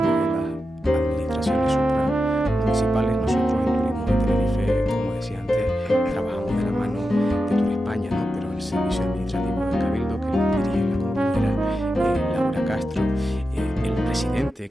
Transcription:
<<
  \new Staff \with { instrumentName = "Trombone" } { \time 4/4 \key bes \major \tempo 4 = 148 e'4. r4. bes8 c'8~ | c'4 d'4 a2 | c'4. bes2 r8 | r2 r8 c'8 a8 g8 |
aes8 ces'8 d'8 d'4. r4 | r4. ees'8 des'8 f8 bes8 des'8 | c'8 bes8 c'8 ees'8 des'8 f8 bes8 des'8 | c'8 ees'8 d'8 f'8 ees'8 c'8 r4 |
r2 a8 bes8 b8 des'8 | }
  \new Staff \with { instrumentName = "Nylon-string guitar" } { \time 4/4 \key bes \major << { <bes d' g'>4. r8 <des' g' c''>4. <a c' f'>8~ | <a c' f'>4 <a c' f'>4. <a c' f'>4. | <bes des' ges'>8 r8 <bes des' ges'>8 r8 <ges bes c'>8 <ges bes c'>4 <d' a' c''>8~ | <d' a' c''>4 r8 <d' a' c''>4 <d' a' c''>4. |
<aes ces' d'>4. <aes ces' d'>4 <aes ces' d'>4. | <ges des' f'>4. <ges des' f'>4. <ges des' f'>8 r8 | <g des' f'>4 r8 <g des' f'>4 <g des' f'>4. | <f bes c'>4 r8 <f bes c'>4. <f bes c'>8 r8 |
<g bes ees'>4 r8 <f a ees'>4 <eis a dis'>4. | } \\ { e2 ees2 | d2 a,2 | ees2 aes,2 | bes2 f2 |
bes,2 f2 | ees2 bes,2 | ees2 bes,2 | aes,2 ees2 |
c2 b,2 | } >> }
  \new Staff \with { instrumentName = "Upright bass" } { \clef bass \time 4/4 \key bes \major e,2 ees,2 | d,2 a,,2 | ees,2 aes,,2 | bes,,2 f,2 |
bes,,2 f,2 | ees,2 bes,,2 | ees,2 bes,,8 ees,8 f,8 g,8 | aes,,2 ees,2 |
c,2 b,,2 | }
>>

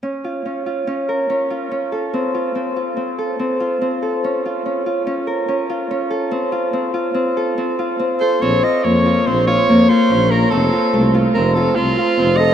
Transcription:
<<
  \new Staff \with { instrumentName = "Soprano saxophone" } { \time 5/4 \key bes \minor \tempo 4 = 143 r1 r4 | r1 r4 | r1 r4 | r1 r8 c''8 |
des''8 ees''8 des''4 c''8 des''4 c''4 bes'8 | a'4. r8 bes'8 a'8 f'4. ees''8 | }
  \new Staff \with { instrumentName = "Harp" } { \time 5/4 \key bes \minor des'8 f'8 des'8 f'8 des'8 bes'8 des'8 f'8 des'8 a'8 | c'8 f'8 c'8 f'8 c'8 a'8 c'8 f'8 c'8 a'8 | des'8 f'8 des'8 f'8 des'8 bes'8 des'8 f'8 des'8 a'8 | c'8 f'8 c'8 f'8 c'8 a'8 c'8 f'8 c'8 a'8 |
c'8 f'8 bes8 f'8 c'8 f'8 bes8 f'8 des'8 bes'8 | c'8 f'8 a8 f'8 c'8 f'8 c'8 f'8 c'8 a'8 | }
  \new Staff \with { instrumentName = "Tuba" } { \clef bass \time 5/4 \key bes \minor r1 r4 | r1 r4 | r1 r4 | r1 r4 |
bes,,8 r8 f,4 bes,,4 f,8 r8 bes,,4 | f,,8 r8 c,4 f,,4 c,8 r8 f,,4 | }
>>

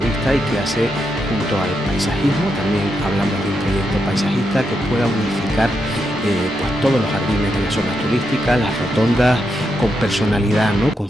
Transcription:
<<
  \new Staff \with { instrumentName = "Distorted electric guitar" } { \clef bass \time 4/4 \key d \lydian \tempo 4 = 132 <d a d'>8 <d a d'>8 <d a d'>8 <d a d'>8 <d a d'>8 <d a d'>8 <d a d'>8 <d a d'>8 | <g, d g>8 <g, d g>8 <g, d g>8 <g, d g>8 <g, d g>8 <g, d g>8 <g, d g>8 <g, d g>8 | <g, d g>8 <g, d g>8 <g, d g>8 <g, d g>8 <g, d g>8 <g, d g>8 <g, d g>8 <g, d g>8 | <d a d'>8 <d a d'>8 <d a d'>8 <d a d'>8 <d a d'>8 <d a d'>8 <d a d'>8 <d a d'>8 |
<d a d'>8 <d a d'>8 <d a d'>8 <d a d'>8 <d a d'>8 <d a d'>8 <d a d'>8 <d a d'>8 | <e, b, e>8 <g, d g>4 <e, b, e>8 <g, d g>8 <e, b,>8 <e, b, e>8 <g, d g>8 | }
  \new DrumStaff \with { instrumentName = "Drums" } \drummode { \time 4/4 <bd cymr>8 <bd cymr>16 sn16 <cymr sn>8 cymr8 cymr8 <bd cymr>8 <cymr sn>8 cymr8 | <cymc bd>8 <bd cymr>16 sn16 <cymr sn>8 cymr8 cymr8 <bd cymr>8 <cymr sn>16 sn16 cymr8 | <bd cymr>8 <bd cymr>8 <cymr sn>8 cymr8 cymr8 <bd cymr>8 <cymr sn>16 sn16 cymr8 | <bd cymr>8 <bd cymr>16 sn16 <cymr sn>8 cymr8 cymr8 <bd cymr>8 <cymr sn>16 sn16 cymr8 |
<bd cymr>8 <bd cymr>16 sn16 <cymr sn>8 cymr8 cymr8 <bd cymr>8 sn16 sn16 sn16 sn16 | <cymc bd>8 cymc8 <cymc sn>8 <cymc bd sn>8 cymc8 <cymc bd>8 <cymc sn>8 <cymc bd>8 | }
>>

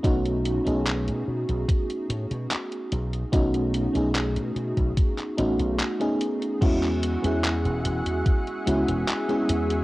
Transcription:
<<
  \new Staff \with { instrumentName = "Analog synth pad" } { \time 4/4 \key e \major \tempo 4 = 73 r1 | r1 | <gis' e'' fis'' cis'''>1 | }
  \new Staff \with { instrumentName = "FM electric piano" } { \time 4/4 \key e \major <a b cis' dis' fis'>8. <a b cis' dis' gis'>2.~ <a b cis' dis' gis'>16 | <a b cis' dis' fis'>8. <a b cis' dis' gis'>4.~ <a b cis' dis' gis'>16 <a b cis' dis' fis'>8. <a b cis' dis' gis'>8. | <gis b cis' e' fis'>8. <gis b cis' e' gis'>4.~ <gis b cis' e' gis'>16 <gis b cis' e' fis'>8. <gis b cis' e' gis'>8. | }
  \new Staff \with { instrumentName = "Slap bass" } { \clef bass \time 4/4 \key e \major b,,8. b,,8 b,16 b,16 b,,16 r8 a,16 b,16 r8 b,,8 | b,,8. b,,8 b,16 b,16 b,,16 r8 a,,16 b,,16 r4 | e,8. e,8 e,,16 e,,16 e,16 r8 cis,16 e,,16 r8 e,8 | }
  \new DrumStaff \with { instrumentName = "Drums" } \drummode { \time 4/4 <hh bd>16 hh16 hh16 hh16 <hc hh>16 hh8 hh16 <hh bd>16 hh16 hh16 hh16 <hc hh>16 hh16 hh16 hh16 | <hh bd>16 hh16 hh16 hh16 <hc hh>16 hh16 hh16 <hh bd>16 <hh bd>16 <hc hh>16 hh16 hh16 <hc hh>16 hh16 hh16 hh16 | <cymc hh bd>16 <hc hh>16 hh16 hh16 <hc hh>16 hh16 hh16 hh16 <hh bd>16 hh16 hh16 hh16 <hc hh>16 hh16 hh16 hh16 | }
>>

